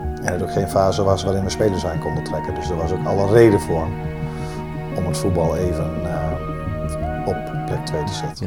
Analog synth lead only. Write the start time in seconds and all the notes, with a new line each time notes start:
0.04 F#5
0.38 F5
1.08 F#5
1.43 A#5
2.47 G#5
2.82 F#5
3.17 A#5
3.87 G#5
4.92 C#5
5.62 D#5
7.02 F#5
7.71 A#5
8.20 G#5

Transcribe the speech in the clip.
En het ook geen fase was waarin we spelers aan konden trekken. Dus er was ook alle reden voor om het voetbal even op plek 2 te zetten.